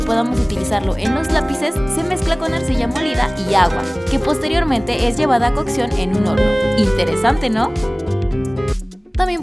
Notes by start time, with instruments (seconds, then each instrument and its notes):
Already playing: alto saxophone D#4, mandolin D#4
0.07 nylon-string guitar C4 D#4 D5
0.31 upright bass C2, nylon-string guitar G3
0.56 nylon-string guitar C4 D#4 D5
0.79 nylon-string guitar C4 D4 D#4
1.03 upright bass C2, nylon-string guitar C3, mandolin C4, alto saxophone D#4
1.27 nylon-string guitar G3 C4 D#4, alto saxophone F4
1.52 nylon-string guitar G3 C4 D#4
1.72 upright bass C2, alto saxophone G4
1.77 nylon-string guitar G3
2.01 nylon-string guitar G3 C4 D#4
2.24 nylon-string guitar G3 C4 D#4
2.46 upright bass C2, nylon-string guitar C3, alto saxophone C5
2.74 nylon-string guitar G3 C4 D#4
2.95 nylon-string guitar G3 C4 D#4, mandolin D#4, alto saxophone F4
3.22 upright bass C2, nylon-string guitar G3, alto saxophone G4
3.46 nylon-string guitar G3 C4 D#4, alto saxophone B4
3.70 nylon-string guitar G3 C4 D#4, mandolin C4
3.94 upright bass F2, nylon-string guitar F3, alto saxophone A#4
4.20 nylon-string guitar C4 F4 G4, alto saxophone G#4
4.45 nylon-string guitar C4 F4 G4, alto saxophone G4
4.63 alto saxophone G4
4.67 upright bass C2, nylon-string guitar C3, alto saxophone F4
4.93 nylon-string guitar C4 F4 G4
5.16 upright bass C2, nylon-string guitar C4 F4 G4
5.40 upright bass C#2, nylon-string guitar C#3, alto saxophone G#4
5.65 nylon-string guitar C#4 F4 G#4, alto saxophone G4
5.88 nylon-string guitar C#4 F4 G#4, alto saxophone G4
6.13 upright bass G#1, nylon-string guitar G#3, alto saxophone G#4
6.37 nylon-string guitar C#4 F4 G#4, alto saxophone C5
6.62 upright bass G#1, nylon-string guitar C#4 F4 G#4
6.85 upright bass G1, nylon-string guitar G3, alto saxophone B4
7.11 nylon-string guitar F4 G4 B4, alto saxophone A4
7.35 nylon-string guitar F4 G4 B4, alto saxophone G4
7.57 upright bass D2, nylon-string guitar D3, alto saxophone F4
7.82 nylon-string guitar F4 G4 B4
7.97 alto saxophone E4
8.06 upright bass G2, nylon-string guitar F4 G4 B4
8.11 alto saxophone F4
8.31 upright bass C2, nylon-string guitar C3, alto saxophone G4
8.56 nylon-string guitar C4 E4 G4, alto saxophone G#4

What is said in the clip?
podamos utilizarlo en los lápices, se mezcla con arcilla molida y agua, que posteriormente es llevada a cocción en un horno. Interesante, ¿no? También